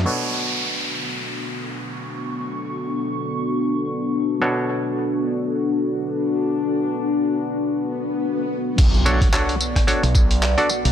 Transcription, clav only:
X:1
M:4/4
L:1/16
Q:"Swing 16ths" 1/4=110
K:Bm
V:1 name="Clav"
[B,,DFAc]16- | [B,,DFAc]16 | [B,,DFAc]16- | [B,,DFAc]16 |
z2 [DFAc]2 [DFAc]2 z2 [DFAc] z4 [DFAd] z2 |]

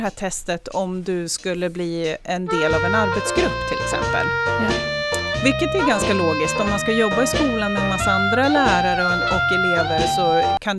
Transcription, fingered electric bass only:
X:1
M:4/4
L:1/8
Q:"Swing" 1/4=91
K:Gm
V:1 name="Fingered electric bass" clef=bass
z8 | G,,,2 B,,, B,,, F,,, G,,, D,, F,, | C,,2 G,, E,, E,, E,, B,,, C,, | G,,,2 B,,, B,,, F,,, G,,, D,, F,, |]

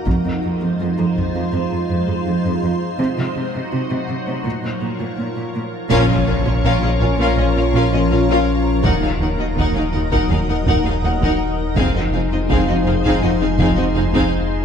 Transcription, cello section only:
X:1
M:4/4
L:1/16
Q:1/4=82
K:Bbm
V:1 name="Cello section" clef=bass
F,, F,, F,, F,, F,, F,, F,, F,, F,, F,, F,, F,, F,, F,, F,, z | C, C, C, C, C, C, C, C, B,, B,, B,, B,, B,, B,, B,, z | B,, B,, B,, B,, B,, B,, B,, B,, B,, B,, B,, B,, B,, B,, z2 | E,, E,, E,, E,, E,, E,, E,, E,, E,, E,, E,, E,, E,, E,, z2 |
F,, F,, F,, F,, F,, F,, F,, F,, F,, F,, F,, F,, F,, F,, z2 |]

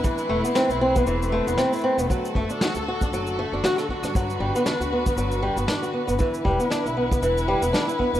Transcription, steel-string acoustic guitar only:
X:1
M:4/4
L:1/16
Q:"Swing 16ths" 1/4=117
K:G
V:1 name="Steel-string acoustic guitar"
E,2 A, B, C E C B, E,2 A, B, C E C B, | F,2 A, D F A F D F,2 A, D F A F D | F,2 G, B, D F B, B, F,2 G, B, D F B, B, | E,2 G, B, D E B, B, E,2 G, B, D E B, B, |]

